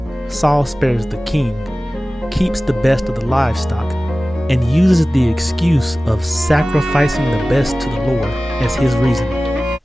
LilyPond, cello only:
\new Staff \with { instrumentName = "Cello" } { \time 3/4 \key f \phrygian \tempo 4 = 111 bes8 aes4. aes4 | bes4 aes2 | ges2. | bes2~ bes8 f'8 |
ges'4 ees'4 des'4 | c'4 des'4 des'8 f'8 | }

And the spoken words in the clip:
Saul spares the king, keeps the best of the livestock, and uses the excuse of sacrificing the best to the Lord as his reasoning.